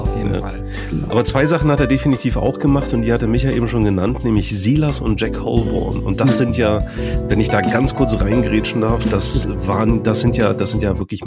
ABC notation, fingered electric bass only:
X:1
M:4/4
L:1/16
Q:"Swing 16ths" 1/4=87
K:Ador
V:1 name="Fingered electric bass" clef=bass
G,,,6 z A,,, z2 B,,,2 z G,,, z ^G,,, | A,,,6 z B,,, A,,,2 z A,,, B,,,2 ^G,,, z | A,,,4 z E,,2 z C,,2 B,,, z3 ^G,,,2 | A,,,2 z B,,,3 A,,,2 z3 B,,, z2 ^C,,2 |]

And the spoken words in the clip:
auf jeden ja. Fall. Aber zwei Sachen hat er definitiv auch gemacht und die hatte Micha eben schon genannt, nämlich Silas und Jack Holborn. Und das mhm. sind ja, wenn ich da ganz kurz reingrätschen darf, das waren, das sind ja, das sind ja wirklich